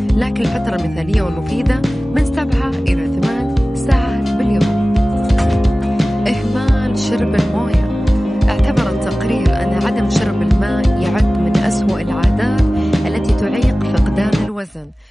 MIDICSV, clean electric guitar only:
0, 0, Header, 1, 2, 480
1, 0, Start_track
1, 0, Key_signature, -4, "major"
1, 0, Tempo, 693642
1, 790, Time_signature, 4, 2, 24, 8
1, 10033, End_track
2, 0, Start_track
2, 0, Title_t, "Clean electric guitar"
2, 0, Program_c, 0, 27
2, 0, Note_on_c, 0, 56, 60
2, 0, Note_on_c, 0, 65, 66
2, 61, Note_on_c, 0, 60, 52
2, 305, Note_off_c, 0, 65, 0
2, 313, Note_on_c, 0, 65, 60
2, 552, Note_on_c, 0, 51, 72
2, 594, Note_off_c, 0, 60, 0
2, 597, Note_off_c, 0, 56, 0
2, 600, Note_off_c, 0, 65, 0
2, 786, Note_off_c, 0, 51, 0
2, 794, Note_on_c, 0, 51, 75
2, 799, Note_on_c, 0, 67, 69
2, 1036, Note_on_c, 0, 61, 57
2, 1279, Note_on_c, 0, 58, 58
2, 1515, Note_off_c, 0, 61, 0
2, 1518, Note_on_c, 0, 61, 55
2, 1743, Note_off_c, 0, 58, 0
2, 1751, Note_on_c, 0, 58, 55
2, 1989, Note_off_c, 0, 61, 0
2, 1992, Note_on_c, 0, 61, 57
2, 2219, Note_off_c, 0, 67, 0
2, 2227, Note_on_c, 0, 67, 65
2, 2455, Note_off_c, 0, 58, 0
2, 2463, Note_on_c, 0, 58, 56
2, 2706, Note_off_c, 0, 67, 0
2, 2708, Note_on_c, 0, 65, 69
2, 2712, Note_off_c, 0, 51, 0
2, 2755, Note_off_c, 0, 58, 0
2, 2818, Note_on_c, 0, 56, 56
2, 2930, Note_off_c, 0, 65, 0
2, 2938, Note_on_c, 0, 65, 67
2, 3062, Note_off_c, 0, 56, 0
2, 3065, Note_on_c, 0, 56, 57
2, 3177, Note_off_c, 0, 65, 0
2, 3186, Note_on_c, 0, 65, 61
2, 3300, Note_off_c, 0, 56, 0
2, 3303, Note_on_c, 0, 56, 59
2, 3418, Note_off_c, 0, 65, 0
2, 3427, Note_on_c, 0, 65, 73
2, 3544, Note_off_c, 0, 61, 0
2, 3546, Note_on_c, 0, 60, 61
2, 3666, Note_off_c, 0, 65, 0
2, 3675, Note_on_c, 0, 65, 65
2, 3784, Note_off_c, 0, 56, 0
2, 3787, Note_on_c, 0, 56, 65
2, 3899, Note_off_c, 0, 65, 0
2, 3908, Note_on_c, 0, 65, 69
2, 4031, Note_off_c, 0, 56, 0
2, 4034, Note_on_c, 0, 56, 66
2, 4148, Note_off_c, 0, 65, 0
2, 4159, Note_on_c, 0, 65, 74
2, 4279, Note_off_c, 0, 56, 0
2, 4282, Note_on_c, 0, 56, 61
2, 4394, Note_on_c, 0, 44, 89
2, 4442, Note_off_c, 0, 65, 0
2, 4512, Note_off_c, 0, 60, 0
2, 4515, Note_on_c, 0, 60, 57
2, 4624, Note_off_c, 0, 44, 0
2, 4632, Note_on_c, 0, 44, 85
2, 4638, Note_on_c, 0, 63, 72
2, 4748, Note_off_c, 0, 56, 0
2, 4750, Note_on_c, 0, 55, 60
2, 4860, Note_off_c, 0, 63, 0
2, 4868, Note_on_c, 0, 63, 68
2, 4977, Note_off_c, 0, 55, 0
2, 4985, Note_on_c, 0, 55, 67
2, 5103, Note_off_c, 0, 63, 0
2, 5111, Note_on_c, 0, 63, 64
2, 5217, Note_off_c, 0, 55, 0
2, 5226, Note_on_c, 0, 55, 59
2, 5339, Note_off_c, 0, 63, 0
2, 5347, Note_on_c, 0, 63, 71
2, 5462, Note_off_c, 0, 60, 0
2, 5465, Note_on_c, 0, 60, 67
2, 5576, Note_off_c, 0, 44, 0
2, 5581, Note_off_c, 0, 63, 0
2, 5584, Note_on_c, 0, 44, 85
2, 5589, Note_on_c, 0, 63, 64
2, 5702, Note_off_c, 0, 55, 0
2, 5710, Note_on_c, 0, 55, 70
2, 5813, Note_off_c, 0, 63, 0
2, 5821, Note_on_c, 0, 63, 68
2, 5935, Note_off_c, 0, 55, 0
2, 5944, Note_on_c, 0, 55, 58
2, 6058, Note_off_c, 0, 63, 0
2, 6066, Note_on_c, 0, 63, 74
2, 6177, Note_off_c, 0, 55, 0
2, 6185, Note_on_c, 0, 55, 62
2, 6297, Note_off_c, 0, 63, 0
2, 6305, Note_on_c, 0, 63, 65
2, 6428, Note_off_c, 0, 60, 0
2, 6431, Note_on_c, 0, 60, 61
2, 6547, Note_off_c, 0, 63, 0
2, 6554, Note_on_c, 0, 65, 79
2, 6594, Note_off_c, 0, 44, 0
2, 6595, Note_off_c, 0, 55, 0
2, 6675, Note_on_c, 0, 56, 58
2, 6779, Note_off_c, 0, 65, 0
2, 6787, Note_on_c, 0, 65, 68
2, 6903, Note_off_c, 0, 56, 0
2, 6905, Note_on_c, 0, 56, 62
2, 7022, Note_off_c, 0, 65, 0
2, 7030, Note_on_c, 0, 65, 64
2, 7148, Note_off_c, 0, 56, 0
2, 7151, Note_on_c, 0, 56, 59
2, 7261, Note_off_c, 0, 65, 0
2, 7270, Note_on_c, 0, 65, 71
2, 7391, Note_off_c, 0, 60, 0
2, 7394, Note_on_c, 0, 60, 62
2, 7508, Note_off_c, 0, 65, 0
2, 7516, Note_on_c, 0, 65, 74
2, 7628, Note_off_c, 0, 56, 0
2, 7631, Note_on_c, 0, 56, 69
2, 7753, Note_off_c, 0, 65, 0
2, 7761, Note_on_c, 0, 65, 67
2, 7875, Note_off_c, 0, 56, 0
2, 7878, Note_on_c, 0, 56, 62
2, 7989, Note_off_c, 0, 65, 0
2, 7997, Note_on_c, 0, 65, 70
2, 8116, Note_off_c, 0, 56, 0
2, 8118, Note_on_c, 0, 56, 64
2, 8237, Note_on_c, 0, 44, 79
2, 8282, Note_off_c, 0, 65, 0
2, 8353, Note_off_c, 0, 60, 0
2, 8355, Note_on_c, 0, 60, 66
2, 8464, Note_off_c, 0, 44, 0
2, 8473, Note_on_c, 0, 44, 90
2, 8476, Note_on_c, 0, 63, 73
2, 8593, Note_off_c, 0, 56, 0
2, 8596, Note_on_c, 0, 55, 59
2, 8711, Note_off_c, 0, 63, 0
2, 8720, Note_on_c, 0, 63, 71
2, 8828, Note_off_c, 0, 55, 0
2, 8836, Note_on_c, 0, 55, 61
2, 8953, Note_off_c, 0, 63, 0
2, 8961, Note_on_c, 0, 63, 67
2, 9070, Note_off_c, 0, 55, 0
2, 9079, Note_on_c, 0, 55, 58
2, 9192, Note_off_c, 0, 63, 0
2, 9200, Note_on_c, 0, 63, 72
2, 9319, Note_off_c, 0, 60, 0
2, 9322, Note_on_c, 0, 60, 61
2, 9427, Note_off_c, 0, 44, 0
2, 9430, Note_off_c, 0, 63, 0
2, 9435, Note_on_c, 0, 44, 73
2, 9439, Note_on_c, 0, 63, 68
2, 9550, Note_off_c, 0, 55, 0
2, 9558, Note_on_c, 0, 55, 70
2, 9675, Note_off_c, 0, 63, 0
2, 9685, Note_on_c, 0, 63, 65
2, 9793, Note_off_c, 0, 55, 0
2, 9802, Note_on_c, 0, 55, 69
2, 9909, Note_off_c, 0, 63, 0
2, 9917, Note_on_c, 0, 63, 67
2, 10024, Note_off_c, 0, 55, 0
2, 10033, Note_off_c, 0, 44, 0
2, 10033, Note_off_c, 0, 60, 0
2, 10033, Note_off_c, 0, 63, 0
2, 10033, End_track
0, 0, End_of_file